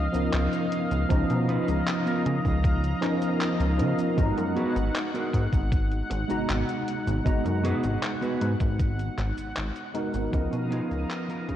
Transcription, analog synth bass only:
0.14 0.29 C#2 soft
0.33 0.47 C#2 loud
0.91 1.05 C#2 medium
1.10 1.24 C#2 loud
1.30 1.58 B2 medium
1.68 1.82 C#2 loud
2.26 2.40 C#3 medium
2.45 2.94 C#2 medium
3.60 3.81 C#2 loud
3.80 3.94 C#3 loud
4.18 4.32 G#1 medium
4.38 4.65 F#2 medium
4.76 4.90 G#1 loud
5.33 5.47 G#2 medium
5.53 6.02 G#1 medium
6.11 6.24 G#1 loud
6.30 6.45 G#1 soft
6.49 6.63 G#1 loud
7.06 7.20 G#1 medium
7.26 7.40 G#1 loud
7.45 7.73 F#2 medium
7.84 7.97 G#1 loud
8.41 8.55 G#2 medium
8.61 9.10 G#1 medium
9.18 9.32 G#1 loud
9.38 9.53 G#1 soft
9.57 9.71 G#1 loud
10.14 10.28 G#1 medium
10.33 10.47 C#2 loud
10.53 10.81 B2 medium
10.91 11.05 C#2 loud
11.49 11.55 C#3 medium

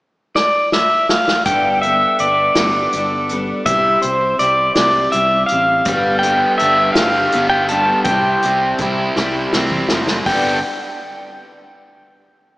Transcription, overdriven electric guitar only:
5.88 6.97 G3 medium
6.23 7.33 B3 medium
6.60 8.07 D4 medium
6.97 7.71 G3 medium
7.34 8.07 B3 medium
7.71 9.17 G3 medium
8.09 9.92 C3 medium
8.45 9.54 C4 medium
8.81 10.28 E4 medium
9.18 9.91 G3 medium
9.55 10.28 C4 medium
9.92 10.28 G3 medium
10.28 10.57 G2 medium
10.28 10.58 D3 medium
10.28 10.58 G3 medium
10.28 10.58 B3 medium
10.28 10.58 D4 medium
10.28 10.58 G4 medium

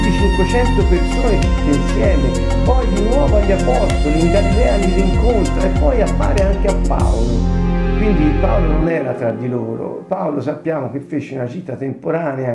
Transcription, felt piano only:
0.00 0.19 F3 medium
0.00 0.03 C4 loud
0.00 0.18 C4 medium
0.00 0.34 C#4 medium
0.19 0.28 F3 medium
0.34 0.49 C#4 medium
0.49 0.64 F3 medium
0.64 0.79 C4 loud
0.80 0.95 F3 medium
0.96 1.11 C4 medium
1.11 1.20 F3 medium
1.27 1.42 C#4 medium
1.42 1.57 F3 medium
1.57 1.72 C4 loud
1.73 1.88 F3 medium
1.89 2.04 C4 medium
2.05 2.13 F3 medium
2.20 2.35 C#4 medium
2.36 2.50 F3 medium
2.51 2.65 C4 loud
2.66 2.81 F3 medium
2.82 2.97 C4 medium
2.97 3.06 F3 medium
3.13 3.27 C#4 medium
3.28 3.43 F3 medium
3.44 3.58 C4 loud
3.59 3.74 F3 medium
3.74 3.89 C4 medium
3.90 3.99 F3 medium
4.06 4.20 C#4 medium
4.22 4.36 F3 medium
4.37 4.51 C4 loud
4.67 4.82 C4 medium
4.83 4.92 F3 medium
4.98 5.13 C#4 medium
5.14 5.28 F3 medium
5.29 5.44 C4 loud
5.44 5.59 F3 medium
5.60 5.75 C4 medium
5.75 5.84 F3 medium
5.91 6.06 C#4 medium
6.07 6.21 F3 medium
6.22 6.37 C4 loud
6.37 6.52 F3 medium
6.53 6.68 C4 medium
6.69 6.77 F3 medium
6.85 6.99 C#4 medium
6.99 7.28 F3 medium

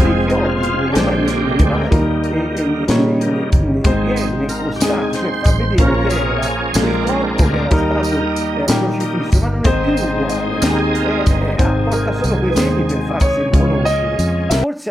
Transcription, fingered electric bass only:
0.00 0.91 F1 medium
0.96 1.56 A#1 medium
1.59 1.89 D2 medium
1.92 2.85 D#2 medium
2.89 3.54 A#2 medium
3.53 3.83 G1 medium
3.85 4.81 G#1 medium
4.81 5.42 D#2 medium
5.46 5.76 A1 medium
5.78 6.71 A#1 loud
6.75 7.36 A#1 medium
7.39 7.69 D2 medium
7.72 8.65 D#2 loud
8.69 9.29 A#2 medium
9.33 9.63 G1 medium
9.65 10.58 G#1 medium
10.62 11.23 D#2 medium
11.27 11.57 G1 loud
11.59 12.20 G#1 medium
12.24 12.54 C2 medium
12.56 13.49 D#2 medium
13.53 14.14 C#2 medium
14.19 14.48 F2 medium
14.50 14.64 C2 medium

